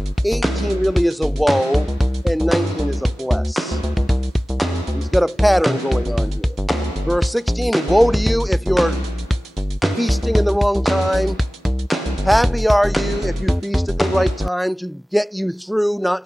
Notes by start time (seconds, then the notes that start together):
Already playing: G1
0.06 closed hi-hat
0.18 kick, closed hi-hat
0.31 G1, closed hi-hat
0.44 C2, snare, clap
0.58 closed hi-hat
0.70 A#1, closed hi-hat
0.84 closed hi-hat
0.96 kick, closed hi-hat
1.10 closed hi-hat
1.22 G1, closed hi-hat
1.36 closed hi-hat
1.48 G2, snare, clap
1.62 closed hi-hat
1.74 C2, kick, closed hi-hat
1.88 C#2, closed hi-hat
2.00 C2, kick, closed hi-hat
2.14 closed hi-hat
2.27 kick, closed hi-hat
2.40 C2, closed hi-hat
2.52 G2, snare, clap
2.67 closed hi-hat
2.79 C2, closed hi-hat
2.93 closed hi-hat
3.05 kick, closed hi-hat
3.19 closed hi-hat
3.31 D2, kick, closed hi-hat
3.45 closed hi-hat
3.57 snare, clap
3.71 D2, closed hi-hat
3.83 D2, closed hi-hat
3.97 C#2, kick, closed hi-hat
4.09 C2, kick, closed hi-hat
4.23 closed hi-hat
4.35 kick, closed hi-hat
4.49 C2, closed hi-hat
4.61 F2, snare, clap
4.75 closed hi-hat
4.87 D2, closed hi-hat
5.01 closed hi-hat
5.14 kick, closed hi-hat
5.28 closed hi-hat
5.39 C2, kick, closed hi-hat
5.53 closed hi-hat
5.65 C3, snare, clap
5.80 closed hi-hat
5.92 C2, kick, closed hi-hat
6.05 G#1, closed hi-hat
6.18 G1, kick, closed hi-hat
6.31 closed hi-hat
6.44 kick, closed hi-hat
6.57 G1, closed hi-hat
6.70 D2, snare, clap
6.84 closed hi-hat
6.96 G1, closed hi-hat
7.10 closed hi-hat
7.22 kick, closed hi-hat
7.36 closed hi-hat
7.48 A#1, kick, closed hi-hat
7.61 closed hi-hat
7.74 snare, clap
7.88 A#1, closed hi-hat
8.00 A1, closed hi-hat
8.14 G#1, kick, closed hi-hat
8.26 G1, kick, closed hi-hat
8.40 closed hi-hat
8.53 kick, closed hi-hat
8.66 G1, closed hi-hat
8.78 C2, snare, clap
8.92 closed hi-hat
9.04 A#1, closed hi-hat
9.18 closed hi-hat
9.31 kick, closed hi-hat
9.45 closed hi-hat
9.57 G1, closed hi-hat
9.70 closed hi-hat
9.83 G2, snare, clap
9.97 closed hi-hat
10.09 C2, kick, closed hi-hat
10.23 C#2, closed hi-hat
10.35 C2, kick, closed hi-hat
10.49 closed hi-hat
10.61 kick, closed hi-hat
10.74 C2, closed hi-hat
10.87 F2, snare, clap
11.01 closed hi-hat
11.13 A#1, closed hi-hat
11.27 closed hi-hat
11.40 kick, closed hi-hat
11.54 closed hi-hat
11.65 C2, kick, closed hi-hat
11.79 closed hi-hat
11.91 snare, clap
12.06 C2, closed hi-hat
12.18 G1, closed hi-hat
12.31 F#1, kick, closed hi-hat
12.44 F1, kick, closed hi-hat
12.58 closed hi-hat
12.70 kick, closed hi-hat
12.83 F1, closed hi-hat
12.96 G1, snare, clap
13.10 closed hi-hat
13.22 F1, closed hi-hat
13.36 closed hi-hat
13.48 F2, kick, closed hi-hat
13.63 closed hi-hat
13.74 F2, kick, closed hi-hat
13.88 F1, closed hi-hat
14.00 F2, snare, clap
14.14 E2, closed hi-hat
14.26 kick, closed hi-hat
14.40 G#1, closed hi-hat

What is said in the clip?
18 really is a woe. And 19 is a bless. He's got a pattern going on here. Verse 16 Woe to you if you're feasting in the wrong time. Happy are you if you feast at the right time to get you through, not